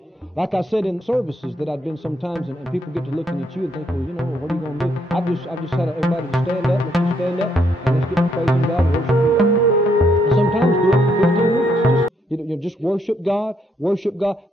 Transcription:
0.21 F2
0.52 C3
0.82 F3
1.13 C3
1.43 F3
2.05 C3
2.35 F3
2.66 C3
2.96 C3
3.27 F3
3.88 F2
4.19 C3
4.50 F3
4.80 C3
5.11 F3
5.72 C3
6.03 F3
6.33 C3
6.64 C3
6.94 F3
7.56 F2
7.86 C3
8.17 F3
8.47 C3
8.78 F2
9.09 C3 A#4
9.39 G#3
9.70 G#4
10.00 F2
10.31 C3
10.62 F3 F#4
10.92 C3 G#4
11.23 F3
11.38 A#4
11.84 C3

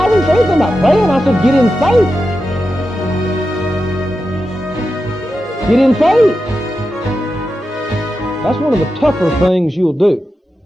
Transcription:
Already playing: G#2 D#3 G#3 B3 D#4 F4 F#4 G#4 A#4 D#5 F#5
0.10 F#1 F#2 A#2 A#3 D#4
0.31 F#3
0.38 A#3 D#4 F#4
0.66 F#1 F#2 A#3 D#4 G#4 B4 F5 G#5
0.88 A#5
0.96 A#3 D#4
1.07 D#4
1.24 F#1 F#2 A#3 D#4 F#4 A#4 D#5 F#5
1.44 F#3
1.52 A#3 D#4
1.83 F#1 F#2 A#3 D#4 A#4
2.10 A#3 D#4 F4 G#4 C#5 F5
2.23 D#4
2.40 F#1 F#2 A#3 D#4 F#4 A#4 D#5
2.62 F#3
2.70 A#3 D#4
3.00 F#1 F#2 A#3 D#4
3.30 A#3 D#4
3.40 D#4
3.58 F#1 F#2 A#3 D#4
3.78 F#3
3.88 A#3 D#4
4.17 F#1 F#2 A#3 D#4
4.46 A#3 D#4 F#4 B4 D#5
4.56 D#4
4.75 G#1 G#2 B3 D#4 B4
4.95 D#3
5.04 G#1 G#2 G#3 A#4
5.14 B3
5.31 D#4 F4 G#4 C#5 F5
5.53 G#4
5.61 G#1 G#2 B3 D#4 F4
5.73 D#4
5.89 G#1 G#2 G#3 B3 D#4 G#4 B4 D#5
6.11 D#3
6.19 G#1 G#2 G#3 B3
6.30 B3
6.47 G#1 G#2 B3 D#4 G#4 B4 D#5
6.68 G#4
6.76 G#1 G#2 G#3
6.87 C#4 D#4 F4 C#5
6.92 A#4 C#5
7.04 G#1 G#2 B3 D#4 G#4 B4
7.25 D#3
7.33 G#1 G#2 G#3
7.44 B3 C#4 F4 A#4
7.48 C#5
7.62 D#4 G#4 B4 D#5
7.82 G#4
7.91 G#1 G#2 B3 D#4
8.01 D#4
8.18 G#1 G#2 G#3 B3 D#4 G#4 B4
8.39 D#3
8.47 G#1 G#2 G#3 B3
8.58 B3
8.75 G#1 G#2 B3 D#4 F#4
8.96 G#4
9.03 G#1 G#2 G#3 C#4 F4 A#4 C#5
9.15 D#4
9.31 C#2 C#3 G#3 C#4 F4 G#4

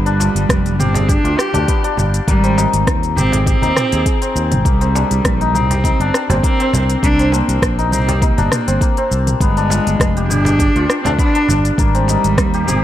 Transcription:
Already playing: G1 G3 B3 G4
0.06 D4, cajon slap, closed hi-hat, shaker
0.20 F4, cajon slap, shaker
0.35 G1, closed hi-hat, shaker
0.49 F1, kick, cross-stick, closed hi-hat, shaker
0.66 closed hi-hat, shaker
0.79 G1 C4 G4, mid tom, shaker
0.94 G#4, cajon bass, cajon slap, closed hi-hat, shaker
1.08 D4 G4, kick, closed hi-hat, shaker
1.24 D2 F4, closed hi-hat
1.38 G4, cross-stick, shaker
1.54 D2 D4, cajon bass, cajon slap, closed hi-hat, shaker
1.68 B3, kick, closed hi-hat, shaker
1.84 D4, closed hi-hat
1.97 G1, cajon bass, shaker
2.14 closed hi-hat, shaker
2.28 G#1 G3 A#3, kick, closed hi-hat, shaker
2.44 C4, cajon slap, closed hi-hat, shaker
2.58 D#4, cajon slap, shaker
2.73 G#1, closed hi-hat, shaker
2.87 D#2, kick, cross-stick, closed hi-hat, shaker
3.03 closed hi-hat, shaker
3.17 G#1 C4 G4, mid tom, shaker
3.32 G#4, cajon bass, cajon slap, closed hi-hat, shaker
3.46 C4 G4, kick, closed hi-hat, shaker
3.62 D#2 D#4, cajon bass, closed hi-hat, shaker
3.76 G4, cross-stick, mid tom, shaker
3.92 D#2 G#4, closed hi-hat, shaker
4.06 G#4, kick, closed hi-hat, shaker
4.22 C4, closed hi-hat, shaker
4.36 D#2, shaker
4.52 G#1, closed hi-hat, mid tom, shaker
4.65 C2 G3 A#3, kick, closed hi-hat, shaker
4.81 C4, cajon slap, closed hi-hat, shaker
4.95 D4, cajon slap, shaker
5.11 C2, closed hi-hat, shaker
5.25 A#1, kick, cross-stick, closed hi-hat, shaker
5.41 D#4, closed hi-hat, shaker
5.54 C2 C4 D#4, mid tom, shaker
5.70 G4, cajon bass, cajon slap, closed hi-hat, shaker
5.84 D#4, kick, closed hi-hat, shaker
6.00 G1 D4, closed hi-hat
6.14 cross-stick, shaker
6.30 G1 A#3 C4, cajon bass, cajon slap, closed hi-hat, shaker
6.43 A#3 C4, kick, closed hi-hat, shaker
6.60 C4, closed hi-hat
6.73 C2, cajon bass, shaker
6.89 closed hi-hat, shaker
7.03 C2 A#3 D4, kick, closed hi-hat, shaker
7.19 C4, cajon slap, closed hi-hat, shaker
7.32 A#3 D4, cajon slap, shaker
7.49 C2, closed hi-hat, shaker
7.62 A#1, kick, cross-stick, closed hi-hat, shaker
7.79 D#4, closed hi-hat, shaker
7.92 C2 C4 D#4, mid tom, shaker
8.08 G4, cajon bass, cajon slap, closed hi-hat, shaker
8.22 A#3 D#4, kick, closed hi-hat, shaker
8.38 G1 D4, cajon bass, closed hi-hat, shaker
8.52 cross-stick, mid tom, shaker
8.68 G1 C4, closed hi-hat, shaker
8.81 A#3, kick, closed hi-hat, shaker
8.97 C4, closed hi-hat
9.11 C2, shaker
9.27 closed hi-hat, mid tom, shaker
9.40 G1 G#3 B3, kick, closed hi-hat, shaker
9.57 D4, cajon slap, closed hi-hat, shaker
9.70 F4, cajon slap, shaker
9.87 G1, closed hi-hat, shaker
10.00 F1, kick, cross-stick, closed hi-hat, shaker
10.17 G4, closed hi-hat, shaker
10.29 G1 D4 G4, mid tom, shaker
10.45 G#4, cajon bass, cajon slap, closed hi-hat, shaker
10.59 G4, kick, closed hi-hat, shaker
10.76 D2 F4, closed hi-hat
10.90 cross-stick, shaker
11.04 D2 C4 D4, cajon bass, cajon slap, closed hi-hat, shaker
11.18 B3 D4, kick, closed hi-hat, shaker
11.35 D4, closed hi-hat
11.48 G1, cajon bass, shaker
11.65 closed hi-hat, shaker
11.78 G#1 G3 A#3, kick, closed hi-hat, shaker
11.94 C4, cajon slap, closed hi-hat, shaker
12.08 D#4, cajon slap, shaker
12.24 G#1, closed hi-hat, shaker
12.38 D#2, kick, cross-stick, closed hi-hat, shaker
12.54 G4, closed hi-hat, shaker
12.67 G#1 C4 G4, mid tom, shaker

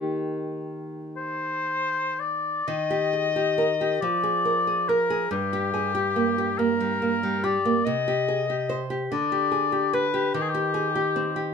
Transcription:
Already playing: D#3 A#3 D#4 G4
1.17 C5
2.20 D5
2.67 D#3 D#5
2.90 G4
3.13 G#4
3.36 G4
3.58 A#4
3.81 G4
4.01 F3 D5
4.24 G#4
4.45 A#4
4.67 G#4
4.88 A#4
5.10 G#4
5.31 G2 G4
5.53 G4
5.74 G#4
5.95 G4
6.16 A#3
6.38 G4
6.58 A#3 A#4
6.80 G3
7.02 A#3
7.23 G3
7.44 G4 D5
7.65 A#3
7.85 C3 D#5
8.08 G4
8.28 G#4
8.50 G4
8.69 C5
8.90 G4
9.12 D3 D5
9.32 G4
9.52 G#4
9.72 G4
9.93 B4
10.14 G4
10.34 D#3 G4
10.41 G#4
10.49 G4
10.54 G4
10.74 G#4
10.95 G4
11.16 C4
11.36 G4

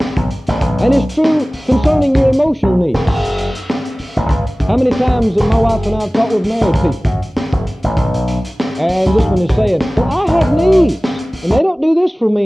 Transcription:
0.00 muted slap bass stroke, snare
0.17 B1, kick, closed hi-hat
0.31 closed hi-hat
0.47 A1, snare, closed hi-hat
0.61 B1, kick, closed hi-hat
0.78 closed hi-hat
0.92 closed hi-hat
1.09 closed hi-hat
1.24 snare
1.39 closed hi-hat
1.53 muted slap bass stroke, open hi-hat
1.71 C#2, closed hi-hat
1.84 F#2, kick, closed hi-hat
2.02 closed hi-hat
2.15 B2, kick, closed hi-hat
2.33 closed hi-hat
2.46 muted slap bass stroke
2.63 B1
2.94 E1, snare
3.07 F#1, kick, crash
3.25 closed hi-hat
3.38 closed hi-hat
3.55 closed hi-hat
3.70 snare
3.85 closed hi-hat
3.99 muted slap bass stroke, open hi-hat
4.16 A1, closed hi-hat
4.29 C#2, kick, closed hi-hat
4.47 closed hi-hat
4.60 F#2, kick, closed hi-hat
4.78 closed hi-hat
4.91 muted slap bass stroke, snare
5.08 F#1, kick, closed hi-hat
5.22 closed hi-hat
5.38 E1, snare, closed hi-hat
5.52 F#1, kick, closed hi-hat
5.69 closed hi-hat
5.83 closed hi-hat
6.00 closed hi-hat
6.15 snare
6.30 closed hi-hat
6.44 muted slap bass stroke, open hi-hat
6.61 A1, closed hi-hat
6.74 C#2, kick, closed hi-hat
6.92 closed hi-hat
7.05 F#2, kick, closed hi-hat
7.22 closed hi-hat
7.36 muted slap bass stroke, snare
7.52 F#1, kick, closed hi-hat
7.67 closed hi-hat
7.83 A1, closed hi-hat
7.97 B1, kick, closed hi-hat
8.14 closed hi-hat
8.28 closed hi-hat
8.45 closed hi-hat
8.60 snare
8.75 closed hi-hat
8.89 muted slap bass stroke, open hi-hat
9.06 C#2, closed hi-hat
9.18 D#2, kick, closed hi-hat
9.36 closed hi-hat
9.49 B2, kick, closed hi-hat
9.67 closed hi-hat
9.80 muted slap bass stroke, snare
9.97 B1, kick, closed hi-hat
10.11 closed hi-hat
10.27 A1, closed hi-hat
10.41 B1, kick, closed hi-hat
10.59 closed hi-hat
10.72 closed hi-hat
10.89 closed hi-hat
11.04 snare
11.19 closed hi-hat
11.33 muted slap bass stroke, open hi-hat
11.50 C#2, closed hi-hat

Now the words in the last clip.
And it's true concerning your emotional needs. How many times that my wife and I have talked with married people? And this one is saying, well, I have needs. And they don't do this for me.